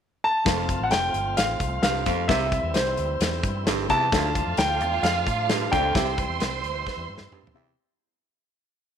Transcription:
0.24 0.87 A5 loud
0.45 0.76 F1 loud
0.45 0.64 F2 medium
0.45 2.28 F3 medium
0.45 2.28 A3 medium
0.45 1.15 C4 medium
0.45 2.27 C4 medium
0.45 2.28 F4 medium
0.45 1.16 A4 medium
0.45 1.16 F5 medium
0.45 kick loud
0.45 snare loud
0.45 closed hi-hat medium
0.69 kick medium
0.69 closed hi-hat medium
0.80 0.90 A1 medium
0.80 0.91 F#5 medium
0.91 1.11 F1 medium
0.91 1.39 G5 medium
0.91 snare loud
0.91 closed hi-hat medium
1.14 1.34 G1 medium
1.14 closed hi-hat medium
1.37 1.57 A1 medium
1.37 1.81 F5 medium
1.37 snare loud
1.37 closed hi-hat loud
1.60 1.80 C2 medium
1.60 kick medium
1.60 closed hi-hat medium
1.82 2.03 C2 loud
1.82 2.02 G2 medium
1.82 2.26 F5 medium
1.82 snare loud
1.82 closed hi-hat medium
2.06 2.25 F2 medium
2.06 2.26 F2 medium
2.06 2.24 C4 medium
2.06 2.24 A4 medium
2.06 2.24 F5 medium
2.06 kick medium
2.06 snare soft
2.06 closed hi-hat medium
2.28 2.59 C2 medium
2.28 2.94 C3 medium
2.28 2.48 C3 medium
2.28 4.10 E3 medium
2.28 4.10 G3 medium
2.28 2.99 C4 medium
2.28 4.10 C4 medium
2.28 4.10 E4 medium
2.28 2.99 G4 medium
2.28 2.76 E5 medium
2.28 2.99 E5 medium
2.28 kick loud
2.28 snare loud
2.28 closed hi-hat medium
2.52 kick medium
2.52 closed hi-hat medium
2.63 2.75 E2 medium
2.74 2.95 C2 medium
2.74 3.62 C5 medium
2.74 snare loud
2.74 closed hi-hat medium
2.97 3.18 D2 medium
2.97 closed hi-hat medium
3.20 3.41 E2 medium
3.20 snare loud
3.20 closed hi-hat loud
3.43 3.64 G2 medium
3.43 kick loud
3.43 closed hi-hat medium
3.66 3.86 G1 medium
3.66 3.85 G2 medium
3.66 snare loud
3.66 closed hi-hat medium
3.89 4.08 E2 medium
3.89 4.10 C3 medium
3.89 4.07 C4 medium
3.89 4.07 G4 medium
3.89 4.07 E5 medium
3.89 4.54 A5 loud
3.89 kick medium
3.89 closed hi-hat medium
4.11 4.42 D2 medium
4.11 4.31 D2 medium
4.11 4.77 D3 medium
4.11 5.94 F3 medium
4.11 5.94 A3 medium
4.11 4.81 D4 medium
4.11 5.94 D4 medium
4.11 5.92 F4 medium
4.11 5.94 F4 medium
4.11 4.82 A4 medium
4.11 4.18 E5 medium
4.11 5.92 F5 loud
4.11 kick loud
4.11 snare loud
4.11 closed hi-hat medium
4.18 4.85 F5 medium
4.35 kick loud
4.35 closed hi-hat medium
4.47 4.57 F2 medium
4.57 4.81 D2 loud
4.57 5.05 G5 medium
4.57 snare loud
4.57 closed hi-hat medium
4.80 5.01 E2 medium
4.80 closed hi-hat medium
5.03 5.23 F2 medium
5.03 5.74 F5 medium
5.03 snare medium
5.03 closed hi-hat loud
5.26 5.66 A2 medium
5.26 kick medium
5.26 closed hi-hat medium
5.49 5.68 G2 medium
5.49 snare loud
5.49 closed hi-hat medium
5.71 5.92 C#2 medium
5.71 5.91 F2 medium
5.71 5.89 D4 medium
5.71 5.90 A4 medium
5.71 5.90 F5 medium
5.71 7.27 G5 medium
5.71 kick loud
5.71 snare soft
5.71 closed hi-hat medium
5.94 6.25 C2 loud
5.94 6.59 C3 medium
5.94 6.14 C3 medium
5.94 7.76 E3 medium
5.94 7.76 G3 medium
5.94 6.64 C4 medium
5.94 7.76 C4 medium
5.94 7.76 E4 medium
5.94 6.65 G4 medium
5.94 7.73 C5 medium
5.94 6.65 E5 medium
5.94 7.73 C6 loud
5.94 kick loud
5.94 snare loud
5.94 closed hi-hat medium
6.18 kick loud
6.18 closed hi-hat medium
6.29 6.39 E2 medium
6.40 6.60 C2 loud
6.40 snare loud
6.40 closed hi-hat medium
6.63 6.83 D2 medium
6.63 closed hi-hat medium
6.87 kick medium
6.87 snare medium
6.97 7.07 E2 medium
7.09 7.19 G2 loud
7.18 7.30 G2 medium
7.18 snare medium
7.31 7.50 G2 medium
7.31 muted fingered electric bass stroke soft
7.31 mid tom medium
7.43 7.53 A#2 medium
7.47 floor tom loud
7.54 7.73 E2 medium
7.54 7.74 C3 medium
7.54 7.72 C4 medium
7.54 7.72 G4 medium
7.54 7.72 E5 loud

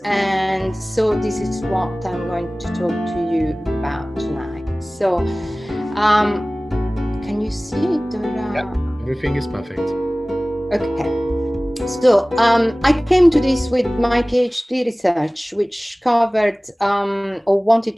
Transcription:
0.00 0.57 D2 medium
0.00 0.58 D3 soft
0.10 0.78 A3 soft
0.10 0.78 C#4 medium
0.10 0.79 F#4 medium
0.60 1.08 A1 medium
0.60 1.60 A2 medium
1.11 1.35 A1 medium
1.11 1.58 A3 medium
1.11 1.58 C#4 medium
1.11 1.58 F#4 medium
1.37 1.49 B1 medium
1.62 2.60 A#1 medium
1.62 2.62 A#2 medium
1.62 1.95 A3 medium
1.62 1.96 D4 medium
1.62 1.96 F4 medium
2.12 2.60 A3 soft
2.12 2.60 D4 medium
2.12 2.60 F4 medium
2.64 3.11 F2 medium
2.64 3.63 F3 medium
2.64 2.79 A3 medium
2.64 2.79 D4 medium
2.64 2.79 F4 medium
2.89 3.61 A3 medium
2.89 3.61 D4 medium
2.89 3.62 F4 medium
3.14 3.38 F2 medium
3.40 3.52 A#1 medium
3.65 4.63 C2 medium
3.65 4.65 C3 medium
3.65 4.13 A3 medium
3.65 4.13 E4 medium
3.65 4.13 G4 medium
4.16 4.85 A3 medium
4.16 4.85 E4 medium
4.16 4.85 G4 medium
4.67 5.14 E2 medium
4.67 5.67 C3 medium
5.18 5.42 E2 medium
5.18 5.52 A3 medium
5.18 5.52 E4 medium
5.18 5.53 G4 medium
5.43 5.55 C2 medium
5.69 6.67 D2 medium
5.69 6.68 D3 medium
5.69 6.02 A3 soft
5.69 6.02 C#4 soft
5.69 6.02 F#4 medium
6.20 6.67 A3 soft
6.20 6.67 C#4 medium
6.20 6.67 F#4 medium
6.70 7.18 A1 medium
6.70 7.70 A2 medium
6.70 6.86 A3 medium
6.70 6.86 C#4 soft
6.70 6.86 F#4 medium
6.96 7.69 A3 medium
6.96 7.69 C#4 medium
6.96 7.69 F#4 medium
7.22 7.46 A1 medium
7.47 7.59 A1 medium
7.72 8.70 G1 medium
7.72 8.72 G3 soft
7.72 8.19 B3 medium
7.72 8.19 F#4 soft
7.72 8.20 A4 medium
8.23 8.92 B3 soft
8.23 8.92 F#4 soft
8.23 8.92 A4 medium
8.74 9.22 D2 loud
8.74 9.74 D3 medium
9.25 9.49 D2 medium
9.25 9.60 B3 soft
9.25 9.60 F#4 soft
9.25 9.60 A4 medium
9.51 9.63 C#2 medium
9.76 10.74 F#1 medium
9.76 10.76 F#3 medium
9.76 10.23 C#4 medium
9.76 10.24 E4 medium
9.76 10.24 A#4 medium
10.28 10.75 C#4 soft
10.28 10.75 E4 soft
10.28 10.75 A#4 medium
10.78 11.26 C#2 medium
10.78 11.78 C#3 medium
10.78 11.00 C#4 medium
10.78 11.00 E4 medium
10.78 11.01 A#4 medium
11.04 11.76 C#4 medium
11.04 11.76 E4 medium
11.04 11.76 A#4 medium
11.29 11.53 C#2 medium
11.54 11.66 F#1 medium
11.79 12.78 D2 medium
11.79 12.79 D3 medium
11.79 12.13 C4 medium
11.79 12.13 F#4 soft
11.79 12.13 B4 medium
12.31 12.99 C4 medium
12.31 13.00 F#4 medium
12.31 13.00 B4 medium
12.81 13.29 A1 loud
12.81 13.81 A2 medium
13.33 13.56 A1 medium
13.33 13.66 C4 medium
13.33 13.66 F#4 medium
13.33 13.66 B4 medium
13.58 13.70 D2 medium
13.83 14.34 G1 medium
13.83 14.34 G3 medium
13.83 14.17 B3 medium
13.83 14.17 F#4 soft
13.83 14.17 A4 medium

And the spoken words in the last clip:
and so this is what I'm going to talk to you about tonight. So. Um, can you see it? Or, uh... yeah, everything is perfect. Okay. So um, I came to this with my PhD research, which covered um, or wanted